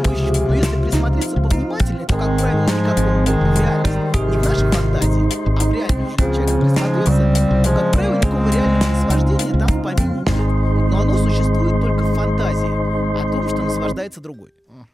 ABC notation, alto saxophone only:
X:1
M:7/8
L:1/8
Q:1/4=103
K:Ab
V:1 name="Alto saxophone" clef=bass
z6 z | A,2 A,2 A,2 G, | E,4 z3 | F,2 A, C2 A, B, |
C4- C z2 | z6 z | z6 z |]